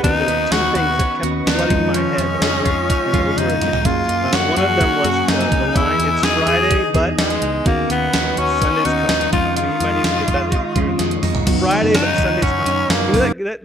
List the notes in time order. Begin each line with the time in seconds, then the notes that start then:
Already playing: D#4
0.03 D#2 D#3 B3 C#4 D#4 F#4 B4 D#5 C#6, kick, closed hi-hat
0.28 D#2 B3, closed hi-hat
0.51 D#2 C#4 F#4, snare, closed hi-hat
0.75 D#2 F#4, closed hi-hat
0.98 C#4, kick, closed hi-hat
1.22 D#2 D#3 B3 C#4 F#4, closed hi-hat
1.46 D#2 B3 D#4, snare, closed hi-hat
1.59 closed hi-hat
1.70 F2 D#3 F3 G#3 C#4 F4 D#5, kick, closed hi-hat
1.94 F3 C#4, closed hi-hat
2.17 F2 G#3, closed hi-hat
2.41 F2 D#4, snare, closed hi-hat
2.65 F2 F4, kick, closed hi-hat
2.89 D#4, kick, closed hi-hat
3.13 F2 D#3 G#3 C#4 F4, kick, closed hi-hat
3.37 F2 G#3 D#4, closed hi-hat, high tom
3.50 closed hi-hat
3.61 F2 D#4, closed hi-hat, mid tom
3.73 floor tom
3.85 F#2 F#3 A#3 C#4 F4 G#4 G#5 A#5, kick, closed hi-hat
4.08 F#2 A#3, closed hi-hat
4.33 F#2 C#4 F#4, snare, closed hi-hat
4.56 F#2 F#4 G#4, closed hi-hat
4.81 C#4, kick, closed hi-hat
5.04 F#2 F#3 A#3 C#4 F#4, closed hi-hat
5.16 G#4
5.28 F#2 A#3 D#4, snare, closed hi-hat
5.41 closed hi-hat
5.52 C#2 C#4, kick, closed hi-hat
5.75 E2 E3 B3 E4 G#4 D#5 D#6, kick, closed hi-hat
5.99 E2 B3, closed hi-hat
6.22 E2 D#4 G#4, snare, closed hi-hat
6.47 E2 G#4, closed hi-hat
6.71 D#4, kick, closed hi-hat
6.94 E2 E3 B3 D#4 G#4, kick, closed hi-hat
7.18 E2 G#3 B3, snare, closed hi-hat
7.30 closed hi-hat
7.42 C#2 D#4, closed hi-hat
7.65 D#2 D#3 A#3 B3 C#4 F#4 B4 D#5 C#6, kick, closed hi-hat
7.90 D#2 B3, closed hi-hat
8.13 D#2 C#4, snare, closed hi-hat
8.37 D#2 C#4 F#4, closed hi-hat
8.61 C#4, kick, closed hi-hat
8.84 D#2 D#3 B3 C#4 D#4 F#4, closed hi-hat
9.09 D#2 B3, snare, closed hi-hat
9.21 closed hi-hat
9.32 F2 D#3 G#3 C#4 F4, kick, closed hi-hat
9.56 D#3 F4, closed hi-hat
9.80 F2 G#3, closed hi-hat
10.04 F2 D#4, snare, closed hi-hat
10.28 F2 F4, kick, closed hi-hat
10.52 D#4, kick, closed hi-hat
10.75 F2 D#3 G#3 C#4 F4, kick, closed hi-hat
10.99 F2 G#3, snare, closed hi-hat
11.11 closed hi-hat
11.23 F2 D#4, mid tom, open hi-hat
11.35 floor tom
11.46 F#2 C#3 D#3 F#3 B3 D#4 F#4 C#5 B5, kick, closed hi-hat, crash
11.70 C#4, closed hi-hat
11.82 F#2 C#3 F#3 B3 D#4
11.94 F#2 D#4 F#4, snare, closed hi-hat
12.18 D#2 C#4, kick, closed hi-hat
12.42 F#2 C#4 F#4, kick, closed hi-hat
12.66 F#2 C#4, closed hi-hat
12.89 F#2 A#3 B3, snare, closed hi-hat
13.13 F#2 C#3 F#3 B3 C#4 D#4, kick, open hi-hat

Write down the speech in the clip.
were, there were two things that kept flooding my head over and over again. Uh, one of them was uh, the line, It's Friday, but Sunday's coming. I mean, you might even get that if you're in the north. It's Friday, but Sunday's coming. You know that,